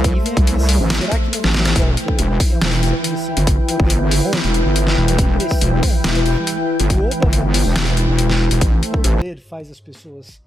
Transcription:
0.00 0.14 C2 loud
0.00 1.72 A3 medium
0.00 1.72 A4 medium
0.00 1.72 C5 medium
0.00 1.72 E5 loud
0.04 kick loud
0.04 closed hi-hat medium
0.26 closed hi-hat medium
0.37 0.78 C2 loud
0.37 kick loud
0.37 closed hi-hat soft
0.47 closed hi-hat medium
0.69 open hi-hat loud
0.80 0.99 A1 medium
0.90 snare loud
0.90 closed hi-hat medium
1.01 closed hi-hat soft
1.11 kick medium
1.11 closed hi-hat medium
1.33 closed hi-hat medium
1.44 1.74 A1 loud
1.44 snare medium
1.54 snare medium
1.65 snare medium
1.65 closed hi-hat medium
1.76 1.96 E1 medium
1.76 8.57 E3 medium
1.76 8.57 E4 medium
1.76 8.57 B4 medium
1.76 8.58 G5 medium
1.76 kick loud
1.76 closed hi-hat medium
1.97 closed hi-hat medium
2.08 kick medium
2.19 2.38 E1 loud
2.19 closed hi-hat medium
2.40 kick loud
2.40 open hi-hat loud
2.61 2.92 E1 loud
2.61 snare loud
2.61 closed hi-hat medium
2.73 closed hi-hat soft
2.83 closed hi-hat medium
3.04 closed hi-hat medium
3.37 3.56 G1 loud
3.37 closed hi-hat medium
3.47 kick loud
3.47 closed hi-hat medium
3.69 closed hi-hat medium
3.80 4.21 G1 loud
3.80 kick loud
3.90 closed hi-hat medium
4.11 open hi-hat loud
4.33 snare loud
4.33 closed hi-hat medium
4.44 4.64 E1 medium
4.44 closed hi-hat soft
4.54 closed hi-hat medium
4.65 4.96 G1 loud
4.76 closed hi-hat medium
4.87 snare soft
4.97 5.17 E1 loud
5.08 closed hi-hat medium
5.19 5.38 E1 loud
5.19 kick loud
5.19 closed hi-hat medium
5.40 closed hi-hat medium
5.51 kick medium
5.61 5.81 E1 loud
5.61 closed hi-hat medium
5.83 kick loud
5.83 open hi-hat medium
6.04 6.35 E1 loud
6.04 snare loud
6.04 closed hi-hat medium
6.15 closed hi-hat soft
6.26 closed hi-hat medium
6.47 closed hi-hat medium
6.80 6.99 G1 loud
6.80 closed hi-hat medium
6.90 kick loud
6.90 closed hi-hat medium
7.11 closed hi-hat medium
7.22 7.64 G1 loud
7.22 kick loud
7.33 closed hi-hat medium
7.54 open hi-hat medium
7.65 8.06 E1 loud
7.76 snare loud
7.76 closed hi-hat medium
7.87 closed hi-hat soft
7.97 closed hi-hat medium
8.08 8.49 E1 loud
8.19 closed hi-hat medium
8.30 snare soft
8.51 8.60 E1 loud
8.51 closed hi-hat medium
8.61 8.81 A1 medium
8.61 9.22 A3 medium
8.61 9.22 A4 medium
8.61 9.22 C5 medium
8.61 9.22 E5 medium
8.61 kick loud
8.61 closed hi-hat medium
8.83 closed hi-hat medium
8.94 kick medium
9.04 9.22 A1 medium
9.04 closed hi-hat medium

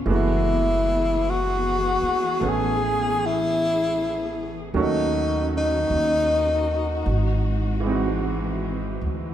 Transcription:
0.00 4.68 E3 medium
0.00 4.68 B3 medium
0.00 4.68 G#4 medium
0.06 1.98 F#1 medium
0.06 4.73 E3 soft
0.06 4.74 G#3 soft
0.06 2.38 A3 soft
0.06 2.40 B3 soft
0.10 4.75 F#4 medium
0.15 1.31 E4 medium
1.29 2.50 F#4 medium
2.02 muted upright bass stroke soft
2.40 4.70 A1 medium
2.40 4.73 A3 soft
2.40 4.74 B3 soft
2.40 4.74 C#4 soft
2.40 4.75 G#4 soft
2.49 3.27 G#4 medium
3.26 4.59 E4 medium
4.74 5.86 D#2 medium
4.74 7.06 D#3 soft
4.74 7.05 D#3 medium
4.74 7.06 F#3 soft
4.74 7.07 A3 soft
4.74 7.07 C#4 soft
4.74 7.05 C#4 medium
4.74 7.07 F#4 medium
4.74 9.34 F#4 medium
4.79 5.51 D#4 medium
5.57 7.83 D#4 medium
5.90 7.02 D#2 medium
7.05 8.97 G#1 medium
7.05 9.34 E3 medium
7.05 9.34 G#3 medium
7.05 9.34 C4 medium
7.80 9.34 E3 soft
7.80 9.34 G#3 soft
7.86 9.34 C4 soft
7.86 9.34 D#4 soft
7.92 9.34 F#4 soft
9.01 9.34 D2 medium

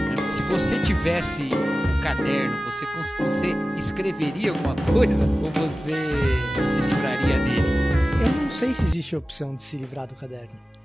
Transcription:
0.00 0.48 D#3 medium
0.00 0.48 G#3 medium
0.00 0.49 C#4 medium
0.00 0.49 F#4 medium
0.00 0.13 A#4 loud
0.00 0.79 A#4 medium
0.07 cross-stick soft
0.16 0.54 G#4 medium
0.16 cross-stick loud
0.16 hi-hat pedal soft
0.16 ride medium
0.50 1.46 D#3 medium
0.50 1.46 G#3 medium
0.50 1.46 C#4 medium
0.50 1.46 F#4 medium
0.50 0.88 F#4 medium
0.50 1.46 C5 medium
0.50 ride medium
0.73 ride soft
0.83 1.09 F2 medium
0.83 1.18 D#4 medium
0.83 kick medium
0.83 ride medium
1.16 1.35 F4 medium
1.16 ride medium
1.41 cross-stick soft
1.51 1.77 D#3 medium
1.51 1.77 G#3 medium
1.51 1.78 C#4 medium
1.51 1.78 F#4 medium
1.51 2.23 A#4 medium
1.51 1.78 C5 medium
1.51 cross-stick loud
1.51 hi-hat pedal medium
1.51 ride medium
1.84 2.10 C#2 medium
1.84 kick medium
1.84 ride soft
2.08 ride soft
2.18 2.45 D#3 medium
2.18 2.45 G#3 medium
2.18 2.45 C#4 medium
2.18 2.45 F#4 medium
2.18 4.22 G#4 medium
2.18 2.45 A#4 medium
3.18 4.15 D#3 medium
3.18 4.15 G#3 medium
3.18 4.16 C#4 medium
3.18 4.16 F#4 medium
3.18 4.16 C5 medium
4.22 snare medium
4.44 snare medium
4.55 snare medium
4.65 floor tom medium
4.78 snare medium
4.87 5.31 C#2 loud
4.87 5.38 D#3 medium
4.87 5.39 G#3 medium
4.87 5.39 C#4 medium
4.87 5.39 F#4 medium
4.87 5.39 B4 medium
4.87 kick loud
4.87 ride medium
5.21 kick medium
5.21 ride medium
5.45 snare soft
5.54 snare loud
5.54 hi-hat pedal medium
5.54 ride medium
5.89 6.15 F#4 medium
5.89 ride medium
6.11 6.86 B1 medium
6.11 6.27 A#4 loud
6.11 ride soft
6.22 6.60 B4 loud
6.22 kick medium
6.22 ride medium
6.55 7.07 D#3 medium
6.55 7.07 G#3 medium
6.55 7.07 C#4 medium
6.55 7.07 F#4 medium
6.55 6.82 G#4 medium
6.55 7.08 B4 medium
6.55 ride medium
6.79 6.93 F#4 medium
6.79 snare soft
6.90 7.28 G#4 medium
6.90 snare loud
6.90 hi-hat pedal medium
6.90 ride medium
7.23 7.40 B1 medium
7.23 7.74 D#3 medium
7.23 7.55 G#3 medium
7.23 7.55 C#4 medium
7.23 7.55 F#4 medium
7.23 7.47 A#4 loud
7.23 7.32 B4 medium
7.23 kick loud
7.23 ride soft
7.30 7.78 C#5 medium
7.46 7.95 F#4 medium
7.46 ride soft
7.56 8.00 C#2 medium
7.56 8.53 E3 medium
7.56 8.53 G#3 medium
7.56 8.53 C#4 medium
7.56 8.53 F#4 medium
7.56 7.66 A#4 medium
7.56 kick loud
7.56 ride medium
7.64 8.57 B4 medium
7.91 8.28 E4 medium
7.91 kick medium
7.91 ride medium
8.13 kick medium
8.13 snare soft
8.24 8.93 D#4 medium
8.24 snare loud
8.24 hi-hat pedal medium
8.24 ride medium
8.58 ride medium
8.79 8.93 D#2 medium
8.79 kick medium
8.79 ride medium

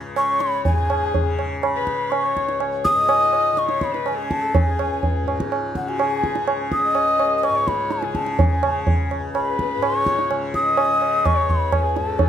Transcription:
0.00 2.38 C#2 medium
0.00 0.64 G#2 medium
0.00 1.22 C#3 medium
0.16 0.42 C#6 medium
0.16 tabla na medium
0.28 0.73 C#5 medium
0.40 0.64 B5 medium
0.40 tabla te medium
0.65 2.94 G#2 medium
0.65 1.34 G#5 medium
0.65 tabla tin medium
0.65 tabla ge medium
0.77 1.46 G#4 medium
0.90 tabla na medium
1.14 tabla tin medium
1.14 tabla ge medium
1.22 1.80 C#3 medium
1.39 tabla na medium
1.63 2.12 B5 medium
1.63 tabla na medium
1.76 2.26 B4 medium
1.80 3.53 C#3 medium
1.87 tabla ke medium
2.10 2.59 C#6 loud
2.10 tabla na medium
2.24 2.73 C#5 medium
2.37 4.66 C#2 medium
2.37 tabla ke medium
2.49 tabla te medium
2.60 tabla na medium
2.84 3.60 D#6 loud
2.84 tabla ke medium
2.94 5.23 G#2 medium
2.94 3.66 D#5 medium
3.09 tabla na medium
3.33 tabla na medium
3.53 4.11 C#3 medium
3.57 3.85 C#6 loud
3.57 tabla te medium
3.69 3.95 C#5 medium
3.69 tabla te medium
3.81 4.09 B5 medium
3.81 tabla ke medium
3.93 4.19 B4 medium
3.93 tabla te medium
4.06 4.33 G#5 medium
4.06 tabla na medium
4.11 5.80 C#3 medium
4.17 4.43 G#4 medium
4.31 4.57 A5 medium
4.31 tabla ke medium
4.41 4.66 A4 medium
4.55 5.27 G#5 medium
4.55 tabla tin loud
4.55 tabla ge medium
4.66 6.93 C#2 medium
4.66 5.35 G#4 medium
4.79 tabla na medium
5.03 tabla tin medium
5.03 tabla ge medium
5.23 7.49 G#2 medium
5.28 tabla na medium
5.40 tabla ke medium
5.52 tabla na medium
5.75 5.90 F#5 medium
5.75 tabla ke medium
5.80 6.36 C#3 medium
5.87 6.01 F#4 medium
5.87 6.60 G#5 medium
5.99 6.71 G#4 medium
5.99 tabla na medium
6.24 tabla ke medium
6.35 8.05 C#3 medium
6.35 tabla te medium
6.48 tabla na medium
6.72 7.38 D#6 loud
6.72 tabla ke medium
6.83 7.57 D#5 medium
6.93 9.19 C#2 medium
6.93 tabla na medium
7.20 tabla na medium
7.38 7.46 D#6 medium
7.43 7.69 C#6 medium
7.43 tabla na medium
7.49 9.76 G#2 medium
7.56 8.04 C#5 medium
7.68 7.93 B5 medium
7.68 tabla ke medium
7.91 8.17 G#5 medium
7.91 tabla te medium
8.02 8.62 C#3 soft
8.02 8.49 G#4 medium
8.02 tabla te medium
8.15 8.42 A5 medium
8.15 tabla ke medium
8.26 tabla te medium
8.39 9.11 G#5 medium
8.39 tabla tin loud
8.39 tabla ge medium
8.50 9.18 G#4 soft
8.62 10.31 C#3 medium
8.62 tabla na medium
8.87 tabla tin medium
8.87 tabla ge medium
9.11 tabla na medium
9.19 11.42 C#2 medium
9.34 9.84 B5 medium
9.34 tabla na medium
9.46 9.96 B4 medium
9.59 tabla ke medium
9.76 11.97 G#2 medium
9.82 10.30 C#6 loud
9.82 tabla na medium
9.94 10.42 C#5 medium
10.06 tabla ke medium
10.19 tabla te medium
10.31 10.86 C#3 medium
10.31 tabla na medium
10.54 11.27 D#6 loud
10.54 tabla ke medium
10.65 11.38 D#5 medium
10.77 tabla na medium
10.86 12.29 C#3 medium
11.02 tabla na medium
11.26 11.51 C#6 medium
11.26 tabla na medium
11.26 tabla ge medium
11.36 11.85 C#5 medium
11.42 12.29 C#2 medium
11.50 11.74 B5 medium
11.50 tabla ge medium
11.72 11.98 G#5 medium
11.72 tabla na medium
11.72 tabla ge medium
11.84 12.09 G#4 medium
11.96 12.29 G#2 medium
11.96 12.20 A5 medium
11.96 tabla te medium
12.07 12.29 A4 medium
12.19 12.29 G#5 medium
12.19 tabla tin loud
12.19 tabla ge medium

